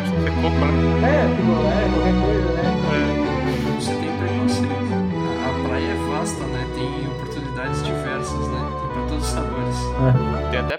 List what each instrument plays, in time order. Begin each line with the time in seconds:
Already playing: double bass section G2, harp G2 D4 B4 D5 G5, cello section F#3, viola section D4 G5, french horn section D4 B4, violin section G4 B4 D5
0.13 harp E2, double bass section E2, cello section E3, french horn section E4 G#4, viola section E4 G#4, violin section G#4 E5
0.35 cello section B3, harp E4
0.56 cello section C4, harp B4
0.76 cello section B3, violin section E4, harp G#5
0.97 violin section F#4, harp E5
1.18 violin section G#4, harp B4
1.38 double bass section B1, harp B2, cello section A3, viola section D#4 F#4, french horn section D#4 F#4, violin section F#4 B4 F#5
1.59 cello section G3, harp D#4
1.79 harp B4
2.00 cello section F#3, violin section F#4, harp F#5
2.21 cello section D#3, harp D#5
2.41 harp B4
2.62 double bass section D2, timpani D3, harp D3, cello section F#3, viola section D4 F#4, french horn section D4, violin section A4 B4 F#5
2.82 harp D4, viola section D4 F#4, violin section A4 F#5
2.94 cello section D4
3.03 viola section D4 F#4, cello section D4, harp A4, violin section A4 F#5
3.24 double bass section D2, cello section C4, viola section D4 F#4, violin section A4 F#5, harp F#5
3.44 viola section D4 F#4, violin section A4 F#5, harp D5
3.56 cello section B3
3.65 cello section A3, viola section D4 F#4, harp A4, violin section A4 F#5
3.85 harp G2, double bass section G2, cello section B3, viola section D4 G4, violin section G4 B4 G5, french horn section G4
4.06 harp B3, viola section D4 G4, violin section G4 B4 G5
4.26 viola section D4 G4, violin section F#4 B4 G5, harp B4
4.48 double bass section G2, viola section D4 G4, violin section G4 B4 G5
4.68 viola section D4 G4, violin section B4 G5, harp B4
4.89 cello section F#3, viola section D4 G4, harp G4, violin section A4 B4 G5
5.10 harp E2, double bass section E2, cello section E3, french horn section E4 G#4, viola section E4 G#4, violin section B4 B5
5.32 cello section B3, harp B3
5.53 cello section C4, harp B4
5.73 cello section B3, viola section E4 G#4, violin section G#4 B4 B5, harp G#5
5.94 harp B4
6.06 cello section A3
6.15 cello section G#3, harp G#4
6.36 double bass section B1, harp B2, cello section D#3, viola section F#4, violin section F#4 B4 B5, french horn section F#4 B4
6.58 harp B3
6.80 harp B4
7.00 french horn section D#4, harp F#5
7.22 french horn section A4, harp B4
7.42 harp F#4, cor anglais B4, french horn section B4
7.64 double bass section D2, harp D3, cello section D3, viola section F#3, violin section F#4 A5, cor anglais A4
7.85 viola section A3, harp A4, violin section A4 F#5, cor anglais E5
8.06 viola section F#3, violin section F#4 A5, harp F#4, cor anglais D5
8.27 double bass section D2, cello section D3, viola section A3, violin section A4 F#5, harp A4, cor anglais C5
8.47 viola section F#3, harp D4, violin section F#4 A5
8.61 cor anglais D5
8.68 viola section A3, violin section A4 F#5, cor anglais C5
8.89 double bass section B1, cello section B2, harp B2, viola section B3, violin section F#4 D#5, cor anglais B4
9.10 viola section D#4, violin section B4 F#5, harp D#5
9.22 cor anglais A4
9.30 viola section B3, violin section F#4 D#5, harp F#4, cor anglais A4
9.51 double bass section B1, cello section B2, viola section D#4, violin section B4 F#5, cor anglais B4, harp D#5
9.72 viola section B3, harp B3, violin section F#4 D#5
9.92 viola section D#4, violin section B4 F#5, cor anglais B4, harp D#5
10.13 double bass section D2, harp D3, cello section D3, timpani D3, viola section A3, violin section F#4 A5, cor anglais A4
10.34 viola section D4, violin section A4 F#5, harp D5, cor anglais E5
10.55 viola section A3, violin section F#4 A5, harp F#4, cor anglais D5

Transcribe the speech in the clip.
precisa ser coco, né? É, picolé, qualquer coisa, né? É. Não, não se tem preconceito. A, a, praia é vasta, né? Tem oportunidades diversas, né? Tem para todos os sabores. É. Tem até